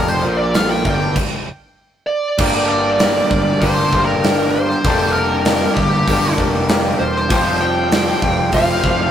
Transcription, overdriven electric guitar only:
0, 0, Header, 1, 2, 480
1, 0, Start_track
1, 0, Key_signature, -2, "minor"
1, 0, Tempo, 614754
1, 1865, Time_signature, 4, 2, 24, 8
1, 7107, End_track
2, 0, Start_track
2, 0, Title_t, "Overdriven electric guitar"
2, 0, Program_c, 0, 29
2, 0, Note_on_c, 0, 41, 101
2, 181, Note_off_c, 0, 41, 0
2, 182, Note_on_c, 0, 46, 103
2, 657, Note_off_c, 0, 46, 0
2, 663, Note_on_c, 0, 43, 102
2, 897, Note_off_c, 0, 43, 0
2, 1856, Note_on_c, 0, 43, 89
2, 1866, Note_on_c, 0, 50, 104
2, 1866, Note_on_c, 0, 55, 110
2, 1871, Note_on_c, 0, 58, 97
2, 1883, Note_on_c, 0, 62, 105
2, 1884, Note_on_c, 0, 67, 98
2, 2811, Note_off_c, 0, 50, 0
2, 2815, Note_off_c, 0, 43, 0
2, 2818, Note_on_c, 0, 43, 73
2, 2827, Note_off_c, 0, 55, 0
2, 2829, Note_on_c, 0, 50, 81
2, 2830, Note_on_c, 0, 55, 84
2, 2833, Note_off_c, 0, 58, 0
2, 2836, Note_on_c, 0, 58, 76
2, 2844, Note_off_c, 0, 62, 0
2, 2844, Note_off_c, 0, 67, 0
2, 2847, Note_on_c, 0, 62, 80
2, 2847, Note_on_c, 0, 67, 81
2, 3767, Note_off_c, 0, 43, 0
2, 3772, Note_off_c, 0, 50, 0
2, 3776, Note_off_c, 0, 58, 0
2, 3781, Note_off_c, 0, 62, 0
2, 3781, Note_on_c, 0, 43, 96
2, 3789, Note_off_c, 0, 55, 0
2, 3789, Note_on_c, 0, 50, 92
2, 3792, Note_on_c, 0, 55, 91
2, 3796, Note_on_c, 0, 58, 108
2, 3805, Note_on_c, 0, 62, 104
2, 3810, Note_off_c, 0, 67, 0
2, 3813, Note_on_c, 0, 67, 105
2, 4728, Note_off_c, 0, 43, 0
2, 4732, Note_off_c, 0, 50, 0
2, 4735, Note_off_c, 0, 58, 0
2, 4737, Note_on_c, 0, 43, 78
2, 4740, Note_off_c, 0, 62, 0
2, 4747, Note_on_c, 0, 50, 67
2, 4753, Note_off_c, 0, 55, 0
2, 4756, Note_on_c, 0, 55, 75
2, 4761, Note_on_c, 0, 58, 78
2, 4764, Note_on_c, 0, 62, 80
2, 4766, Note_off_c, 0, 67, 0
2, 4769, Note_on_c, 0, 67, 81
2, 5686, Note_off_c, 0, 43, 0
2, 5691, Note_off_c, 0, 50, 0
2, 5694, Note_on_c, 0, 53, 99
2, 5698, Note_off_c, 0, 58, 0
2, 5700, Note_off_c, 0, 62, 0
2, 5706, Note_off_c, 0, 55, 0
2, 5710, Note_on_c, 0, 55, 96
2, 5717, Note_off_c, 0, 67, 0
2, 5717, Note_on_c, 0, 60, 90
2, 5725, Note_on_c, 0, 65, 97
2, 6644, Note_off_c, 0, 53, 0
2, 6656, Note_on_c, 0, 53, 71
2, 6660, Note_off_c, 0, 65, 0
2, 6667, Note_off_c, 0, 55, 0
2, 6670, Note_on_c, 0, 55, 86
2, 6674, Note_off_c, 0, 60, 0
2, 6677, Note_on_c, 0, 60, 76
2, 6682, Note_on_c, 0, 65, 82
2, 7107, Note_off_c, 0, 53, 0
2, 7107, Note_off_c, 0, 55, 0
2, 7107, Note_off_c, 0, 60, 0
2, 7107, Note_off_c, 0, 65, 0
2, 7107, End_track
0, 0, End_of_file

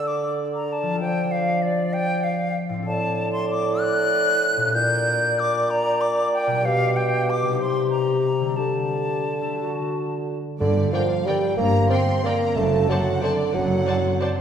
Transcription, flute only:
0, 0, Header, 1, 2, 480
1, 0, Start_track
1, 0, Key_signature, -2, "minor"
1, 0, Tempo, 310238
1, 110, Time_signature, 3, 2, 24, 8
1, 4917, Tempo, 315956
1, 12117, Tempo, 335008
1, 16917, Tempo, 326087
1, 21534, End_track
2, 0, Start_track
2, 0, Title_t, "Flute"
2, 0, Program_c, 0, 73
2, 113, Note_on_c, 0, 86, 67
2, 515, Note_off_c, 0, 86, 0
2, 844, Note_on_c, 0, 82, 66
2, 1119, Note_on_c, 0, 81, 60
2, 1142, Note_off_c, 0, 82, 0
2, 1548, Note_off_c, 0, 81, 0
2, 1557, Note_on_c, 0, 79, 72
2, 2029, Note_on_c, 0, 77, 71
2, 2052, Note_off_c, 0, 79, 0
2, 2511, Note_on_c, 0, 74, 72
2, 2534, Note_off_c, 0, 77, 0
2, 2989, Note_on_c, 0, 79, 90
2, 3013, Note_off_c, 0, 74, 0
2, 3459, Note_on_c, 0, 77, 67
2, 3482, Note_off_c, 0, 79, 0
2, 3966, Note_off_c, 0, 77, 0
2, 4436, Note_on_c, 0, 81, 79
2, 5111, Note_off_c, 0, 81, 0
2, 5139, Note_on_c, 0, 84, 81
2, 5392, Note_off_c, 0, 84, 0
2, 5403, Note_on_c, 0, 86, 87
2, 5865, Note_on_c, 0, 90, 98
2, 5888, Note_off_c, 0, 86, 0
2, 7282, Note_off_c, 0, 90, 0
2, 7291, Note_on_c, 0, 91, 98
2, 8281, Note_on_c, 0, 86, 85
2, 8304, Note_off_c, 0, 91, 0
2, 8754, Note_on_c, 0, 82, 85
2, 8777, Note_off_c, 0, 86, 0
2, 9219, Note_on_c, 0, 86, 78
2, 9242, Note_off_c, 0, 82, 0
2, 9697, Note_off_c, 0, 86, 0
2, 9706, Note_on_c, 0, 79, 80
2, 10192, Note_on_c, 0, 77, 82
2, 10215, Note_off_c, 0, 79, 0
2, 10667, Note_on_c, 0, 79, 73
2, 10689, Note_off_c, 0, 77, 0
2, 11179, Note_on_c, 0, 86, 75
2, 11202, Note_off_c, 0, 79, 0
2, 11639, Note_off_c, 0, 86, 0
2, 11648, Note_on_c, 0, 84, 70
2, 12091, Note_off_c, 0, 84, 0
2, 12100, Note_on_c, 0, 82, 68
2, 13043, Note_on_c, 0, 81, 62
2, 13065, Note_off_c, 0, 82, 0
2, 15484, Note_off_c, 0, 81, 0
2, 21534, End_track
0, 0, End_of_file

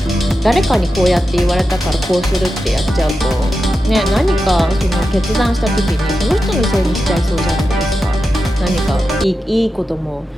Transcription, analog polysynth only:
0, 0, Header, 1, 2, 480
1, 0, Start_track
1, 0, Tempo, 428571
1, 1305, Time_signature, 4, 2, 24, 8
1, 10348, End_track
2, 0, Start_track
2, 0, Title_t, "Analog polysynth"
2, 0, Program_c, 0, 90
2, 3225, Note_on_c, 0, 55, 81
2, 3225, Note_on_c, 0, 62, 75
2, 3225, Note_on_c, 0, 67, 91
2, 3320, Note_off_c, 0, 55, 0
2, 3320, Note_off_c, 0, 62, 0
2, 3320, Note_off_c, 0, 67, 0
2, 3588, Note_on_c, 0, 67, 91
2, 3589, Note_on_c, 0, 55, 83
2, 3589, Note_on_c, 0, 62, 72
2, 3733, Note_off_c, 0, 55, 0
2, 3733, Note_off_c, 0, 62, 0
2, 3733, Note_off_c, 0, 67, 0
2, 4068, Note_on_c, 0, 55, 77
2, 4069, Note_on_c, 0, 62, 70
2, 4069, Note_on_c, 0, 67, 85
2, 4158, Note_off_c, 0, 55, 0
2, 4158, Note_off_c, 0, 62, 0
2, 4158, Note_off_c, 0, 67, 0
2, 4425, Note_on_c, 0, 55, 72
2, 4425, Note_on_c, 0, 62, 69
2, 4425, Note_on_c, 0, 67, 78
2, 4575, Note_off_c, 0, 55, 0
2, 4576, Note_off_c, 0, 62, 0
2, 4576, Note_off_c, 0, 67, 0
2, 4789, Note_on_c, 0, 55, 94
2, 4789, Note_on_c, 0, 62, 85
2, 4789, Note_on_c, 0, 67, 108
2, 4933, Note_off_c, 0, 55, 0
2, 4933, Note_off_c, 0, 62, 0
2, 4933, Note_off_c, 0, 67, 0
2, 5145, Note_on_c, 0, 55, 79
2, 5145, Note_on_c, 0, 62, 74
2, 5145, Note_on_c, 0, 67, 91
2, 5240, Note_off_c, 0, 55, 0
2, 5240, Note_off_c, 0, 62, 0
2, 5240, Note_off_c, 0, 67, 0
2, 5509, Note_on_c, 0, 55, 83
2, 5509, Note_on_c, 0, 62, 75
2, 5509, Note_on_c, 0, 67, 90
2, 5653, Note_off_c, 0, 55, 0
2, 5653, Note_off_c, 0, 62, 0
2, 5653, Note_off_c, 0, 67, 0
2, 5989, Note_on_c, 0, 55, 75
2, 5989, Note_on_c, 0, 62, 71
2, 5989, Note_on_c, 0, 67, 82
2, 6078, Note_off_c, 0, 55, 0
2, 6078, Note_off_c, 0, 62, 0
2, 6078, Note_off_c, 0, 67, 0
2, 6345, Note_on_c, 0, 55, 75
2, 6345, Note_on_c, 0, 67, 79
2, 6346, Note_on_c, 0, 62, 69
2, 6496, Note_off_c, 0, 55, 0
2, 6496, Note_off_c, 0, 62, 0
2, 6496, Note_off_c, 0, 67, 0
2, 6710, Note_on_c, 0, 55, 94
2, 6710, Note_on_c, 0, 62, 90
2, 6710, Note_on_c, 0, 67, 106
2, 6853, Note_off_c, 0, 55, 0
2, 6853, Note_off_c, 0, 62, 0
2, 6853, Note_off_c, 0, 67, 0
2, 7066, Note_on_c, 0, 55, 80
2, 7066, Note_on_c, 0, 62, 76
2, 7066, Note_on_c, 0, 67, 90
2, 7161, Note_off_c, 0, 55, 0
2, 7161, Note_off_c, 0, 62, 0
2, 7161, Note_off_c, 0, 67, 0
2, 7430, Note_on_c, 0, 62, 77
2, 7430, Note_on_c, 0, 67, 94
2, 7431, Note_on_c, 0, 55, 83
2, 7574, Note_off_c, 0, 55, 0
2, 7574, Note_off_c, 0, 62, 0
2, 7574, Note_off_c, 0, 67, 0
2, 7910, Note_on_c, 0, 55, 77
2, 7910, Note_on_c, 0, 62, 69
2, 7910, Note_on_c, 0, 67, 85
2, 7998, Note_off_c, 0, 55, 0
2, 7998, Note_off_c, 0, 62, 0
2, 7998, Note_off_c, 0, 67, 0
2, 8265, Note_on_c, 0, 55, 73
2, 8265, Note_on_c, 0, 62, 69
2, 8265, Note_on_c, 0, 67, 82
2, 8415, Note_off_c, 0, 62, 0
2, 8415, Note_off_c, 0, 67, 0
2, 8416, Note_off_c, 0, 55, 0
2, 8629, Note_on_c, 0, 55, 98
2, 8629, Note_on_c, 0, 62, 85
2, 8629, Note_on_c, 0, 67, 103
2, 8773, Note_off_c, 0, 55, 0
2, 8773, Note_off_c, 0, 62, 0
2, 8773, Note_off_c, 0, 67, 0
2, 8984, Note_on_c, 0, 55, 82
2, 8984, Note_on_c, 0, 62, 77
2, 8984, Note_on_c, 0, 67, 93
2, 9080, Note_off_c, 0, 55, 0
2, 9080, Note_off_c, 0, 62, 0
2, 9080, Note_off_c, 0, 67, 0
2, 9349, Note_on_c, 0, 55, 85
2, 9349, Note_on_c, 0, 62, 75
2, 9349, Note_on_c, 0, 67, 90
2, 9493, Note_off_c, 0, 55, 0
2, 9493, Note_off_c, 0, 62, 0
2, 9493, Note_off_c, 0, 67, 0
2, 9828, Note_on_c, 0, 55, 77
2, 9828, Note_on_c, 0, 62, 70
2, 9828, Note_on_c, 0, 67, 80
2, 9917, Note_off_c, 0, 55, 0
2, 9917, Note_off_c, 0, 62, 0
2, 9917, Note_off_c, 0, 67, 0
2, 10184, Note_on_c, 0, 55, 100
2, 10184, Note_on_c, 0, 62, 88
2, 10184, Note_on_c, 0, 67, 108
2, 10280, Note_off_c, 0, 55, 0
2, 10280, Note_off_c, 0, 62, 0
2, 10280, Note_off_c, 0, 67, 0
2, 10348, End_track
0, 0, End_of_file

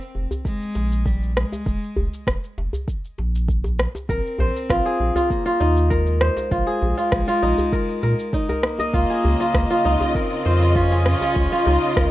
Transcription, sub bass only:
0, 0, Header, 1, 2, 480
1, 0, Start_track
1, 0, Tempo, 606061
1, 1319, Time_signature, 4, 2, 24, 8
1, 9588, End_track
2, 0, Start_track
2, 0, Title_t, "Sub bass"
2, 0, Program_c, 0, 38
2, 120, Note_on_c, 0, 29, 82
2, 209, Note_off_c, 0, 29, 0
2, 599, Note_on_c, 0, 34, 90
2, 1147, Note_off_c, 0, 34, 0
2, 1318, Note_on_c, 0, 29, 88
2, 1408, Note_off_c, 0, 29, 0
2, 1563, Note_on_c, 0, 29, 102
2, 1650, Note_off_c, 0, 29, 0
2, 1797, Note_on_c, 0, 29, 78
2, 1888, Note_off_c, 0, 29, 0
2, 2042, Note_on_c, 0, 29, 84
2, 2130, Note_off_c, 0, 29, 0
2, 2524, Note_on_c, 0, 34, 89
2, 3069, Note_off_c, 0, 34, 0
2, 3242, Note_on_c, 0, 34, 95
2, 3330, Note_off_c, 0, 34, 0
2, 3483, Note_on_c, 0, 34, 92
2, 3571, Note_off_c, 0, 34, 0
2, 3720, Note_on_c, 0, 34, 76
2, 3809, Note_off_c, 0, 34, 0
2, 3959, Note_on_c, 0, 34, 85
2, 4048, Note_off_c, 0, 34, 0
2, 4439, Note_on_c, 0, 39, 90
2, 4987, Note_off_c, 0, 39, 0
2, 5159, Note_on_c, 0, 34, 95
2, 5248, Note_off_c, 0, 34, 0
2, 5402, Note_on_c, 0, 34, 104
2, 5490, Note_off_c, 0, 34, 0
2, 5639, Note_on_c, 0, 34, 78
2, 5728, Note_off_c, 0, 34, 0
2, 5881, Note_on_c, 0, 34, 85
2, 5970, Note_off_c, 0, 34, 0
2, 6360, Note_on_c, 0, 46, 78
2, 6449, Note_off_c, 0, 46, 0
2, 7079, Note_on_c, 0, 37, 95
2, 7169, Note_off_c, 0, 37, 0
2, 7323, Note_on_c, 0, 37, 100
2, 7410, Note_off_c, 0, 37, 0
2, 7557, Note_on_c, 0, 37, 78
2, 7647, Note_off_c, 0, 37, 0
2, 7802, Note_on_c, 0, 37, 86
2, 7890, Note_off_c, 0, 37, 0
2, 8282, Note_on_c, 0, 41, 90
2, 8828, Note_off_c, 0, 41, 0
2, 9000, Note_on_c, 0, 37, 97
2, 9089, Note_off_c, 0, 37, 0
2, 9239, Note_on_c, 0, 37, 99
2, 9328, Note_off_c, 0, 37, 0
2, 9479, Note_on_c, 0, 37, 80
2, 9568, Note_off_c, 0, 37, 0
2, 9588, End_track
0, 0, End_of_file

